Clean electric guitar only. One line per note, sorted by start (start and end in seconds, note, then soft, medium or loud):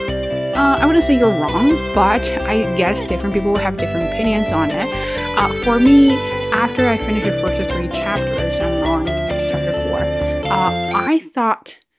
0.00 1.70 G3 medium
0.00 0.30 E4 medium
0.08 0.99 C4 medium
0.30 0.75 E4 medium
0.53 1.23 G4 medium
0.77 1.45 E4 medium
1.01 1.92 C4 soft
1.23 2.39 G4 medium
1.47 2.15 E4 medium
1.70 3.54 G3 medium
1.94 2.84 C4 medium
2.16 2.61 E4 medium
2.40 3.09 G4 medium
2.63 3.30 E4 medium
2.85 3.59 C4 medium
3.09 3.20 F4 medium
3.20 3.60 G4 medium
3.32 3.60 E4 medium
3.55 5.38 G3 medium
3.78 4.70 B3 medium
4.01 4.46 D4 medium
4.24 4.92 A4 medium
4.46 5.14 D4 medium
4.92 5.04 G4 medium
5.04 6.07 A4 soft
5.15 5.85 D4 medium
5.38 7.22 G3 medium
5.62 6.53 B3 medium
5.85 6.31 D4 medium
6.08 6.76 A4 medium
6.31 6.43 C4 medium
6.43 6.99 D4 medium
6.55 7.28 B3 medium
6.77 7.28 A4 medium
7.00 7.45 D4 medium
7.22 9.05 E3 medium
7.46 8.36 D4 medium
7.69 8.13 C4 medium
7.91 8.02 F4 medium
8.02 8.59 G4 medium
8.14 9.28 C4 medium
8.37 8.82 D4 medium
8.60 9.11 G4 medium
8.83 9.28 D4 medium
9.05 10.65 F3 medium
9.28 9.39 C4 medium
9.39 10.19 D4 soft
9.50 9.96 C4 medium
9.74 10.43 A4 medium
9.97 11.09 C4 medium
10.20 10.71 D4 medium
10.43 11.09 A4 medium
10.66 10.87 F3 medium
10.88 11.09 F3 medium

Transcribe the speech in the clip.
uh, I wouldn't say you're wrong, but I guess different people will have different opinions on it. Uh, for me, after I finished the first three chapters, I'm on chapter four. Uh, I thought